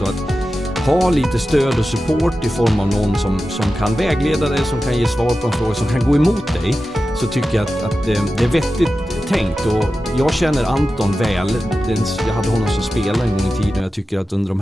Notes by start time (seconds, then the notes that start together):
Already playing: A3 G#4 C#5 F#5 C#6
0.06 F#1 F#3 C#4 F#4 A4 C#5, open hi-hat, tambourine
0.17 A3, closed hi-hat, tambourine
0.28 F#1 F#3 F#4, kick, closed hi-hat, tambourine
0.41 A3, closed hi-hat, tambourine
0.53 F#1 F#3 C#4 F#4 A4 C#5, open hi-hat, tambourine
0.65 F#3 C#4 F#4 A4 E5, closed hi-hat, tambourine
0.76 F#1 A4, kick, snare, clap, closed hi-hat, tambourine
0.89 F#4
1.01 F#1 C#4 F#4 A4 C#5, open hi-hat, tambourine
1.13 A3, closed hi-hat, tambourine
1.24 E1 E3 G#4 B4 E5 B5, kick, closed hi-hat, tambourine
1.37 F#3, closed hi-hat
1.48 E1 E3 G#3 B3 E4 F#4 G#4, open hi-hat, tambourine
1.60 B3, closed hi-hat, tambourine
1.71 E1 E4 B4, kick, snare, clap, closed hi-hat, tambourine
1.84 B3, closed hi-hat
1.96 E1 E3 G#3 B3 E4 F#4 G#4, open hi-hat, tambourine
2.08 F#3, closed hi-hat, tambourine
2.20 E1 E3, kick, closed hi-hat, tambourine
2.32 F#3, closed hi-hat, tambourine
2.44 E1 E3 G#3 B3 E4 F#4 G#4, open hi-hat, tambourine
2.56 E3 B3 E4 F#4 B4, closed hi-hat, tambourine
2.67 E1 E4, kick, snare, clap, closed hi-hat, tambourine
2.79 B3
2.91 E1 G#3 B3 E4 F#4 G#4, open hi-hat, tambourine
3.03 F#3, closed hi-hat, tambourine
3.14 F#1 F#3 A3 G#4 C#5 C#6, kick, closed hi-hat, tambourine
3.27 A3, closed hi-hat
3.39 F#1 F#3 C#4 F#4 A4 C#5, open hi-hat, tambourine
3.51 F#4, closed hi-hat, tambourine
3.63 F#1 A4, kick, snare, clap, closed hi-hat, tambourine
3.75 F#4, closed hi-hat
3.86 F#1 F#3 C#4 F#4 A4 C#5, open hi-hat, tambourine
3.98 A3, closed hi-hat, tambourine
4.09 F#1 F#3 F#4, kick, closed hi-hat, tambourine
4.22 A3, closed hi-hat, tambourine
4.34 F#1 F#3 C#4 F#4 A4 C#5, open hi-hat, tambourine
4.46 F#3 C#4 F#4 A4 E5, closed hi-hat, tambourine
4.57 F#1 A4, kick, snare, clap, closed hi-hat, tambourine
4.70 F#4
4.82 F#1 C#4 F#4 A4 C#5, open hi-hat, tambourine
4.94 A3, closed hi-hat, tambourine
5.05 B1 F#3 B4 D5 D6, kick, closed hi-hat, tambourine
5.17 B3, closed hi-hat, tambourine
5.29 B1 B2 B3 D4 F#4 B4, open hi-hat, tambourine
5.41 F#4, closed hi-hat, tambourine
5.52 B1 B4, kick, snare, clap, closed hi-hat, tambourine
5.65 F#4, closed hi-hat, tambourine
5.77 B1 B2 B3 D4 F#4 B4, open hi-hat, tambourine
5.89 B3, closed hi-hat, tambourine
6.01 B1 F#3, kick, closed hi-hat, tambourine
6.13 B3, closed hi-hat, tambourine
6.25 B1 B2 B3 D4 F#4 B4, open hi-hat, tambourine
6.37 F#4, closed hi-hat, tambourine
6.48 B1 B4, kick, snare, clap, closed hi-hat, tambourine
6.60 F#4, closed hi-hat, tambourine
6.72 B1 B3 D4 F#4 B4, open hi-hat, tambourine
6.84 B3, closed hi-hat, tambourine
6.95 F#1 F#3 A4 C#5 C#6, kick, closed hi-hat, tambourine
7.08 A3, closed hi-hat
7.20 F#1 F#3 C#4 F#4 A4 C#5, open hi-hat, tambourine
7.32 F#4, closed hi-hat, tambourine
7.42 F#1 A4 C#5, kick, snare, clap, closed hi-hat, tambourine
7.56 F#4, closed hi-hat
7.66 F#1 F#3 C#4 F#4 A4 C#5, open hi-hat, tambourine
7.79 A3, closed hi-hat, tambourine
7.91 F#1 F#3, kick, closed hi-hat, tambourine
8.03 A3, closed hi-hat, tambourine
8.15 F#1 F#3 C#4 F#4 A4 C#5, open hi-hat, tambourine
8.27 F#3 F#4 A4 E5, closed hi-hat, tambourine
8.39 F#1 A4, kick, snare, clap, closed hi-hat, tambourine
8.51 F#4
8.62 F#1 C#4 F#4 A4 B4 C#5, open hi-hat, tambourine
8.75 A3, closed hi-hat, tambourine
8.85 E1 E3 G#4 B4 E5 B5, kick, closed hi-hat, tambourine
8.98 F#3, closed hi-hat
9.10 E1 E3 G#3 B3 E4 F#4 G#4, open hi-hat, tambourine
9.22 B3, closed hi-hat, tambourine
9.33 E1 E4 C#5, kick, snare, clap, closed hi-hat, tambourine
9.46 B3, closed hi-hat
9.56 E1 E3 G#3 B3 E4 F#4 G#4 B4, open hi-hat, tambourine
9.70 F#3, closed hi-hat, tambourine
9.80 E1 E3 B4, kick, closed hi-hat, tambourine
9.94 F#3, closed hi-hat, tambourine
10.04 E1 E3 G#3 B3 E4 F#4 G#4, open hi-hat, tambourine
10.18 E3 B3 E4 F#4 B4, closed hi-hat, tambourine
10.29 E1 E4, kick, snare, clap, closed hi-hat, tambourine
10.42 B3
10.53 E1 G#3 B3 E4 F#4 G#4, open hi-hat, tambourine
10.65 F#3, closed hi-hat, tambourine
10.76 F#1 F#3 A3 G#4 C#5 F#5 C#6, kick, closed hi-hat, tambourine
10.89 A3, closed hi-hat
11.01 F#1 F#3 C#4 F#4 A4 C#5, open hi-hat, tambourine
11.13 F#4, closed hi-hat, tambourine
11.25 F#1 A4, kick, snare, clap, closed hi-hat, tambourine
11.37 F#4, closed hi-hat
11.48 F#1 F#3 C#4 F#4 A4 C#5, open hi-hat, tambourine
11.60 A3, closed hi-hat, tambourine
11.71 F#1 F#3 F#4, kick, closed hi-hat, tambourine
11.84 A3, closed hi-hat, tambourine
11.96 F#1 F#3 C#4 F#4 A4 C#5, open hi-hat, tambourine
12.08 F#3 C#4 F#4 A4 E5, closed hi-hat, tambourine
12.18 F#1 A4, kick, snare, clap, closed hi-hat, tambourine
12.32 F#4
12.44 F#1 C#4 F#4 A4 C#5, open hi-hat, tambourine
12.55 A3, closed hi-hat, tambourine
12.66 B1 F#3 G#4 B4 D5 D6, kick, closed hi-hat, tambourine
12.79 B3, closed hi-hat, tambourine
12.91 B1 B2 B3 D4 F#4 B4, open hi-hat, tambourine
13.03 F#4, closed hi-hat, tambourine
13.14 B1 F#4 B4, kick, snare, clap, closed hi-hat, tambourine
13.27 F#4, closed hi-hat, tambourine
13.39 B1 B2 B3 D4 F#4 B4, open hi-hat, tambourine
13.51 B3, closed hi-hat, tambourine
13.63 B1 F#3, kick, closed hi-hat, tambourine
13.75 B3, closed hi-hat, tambourine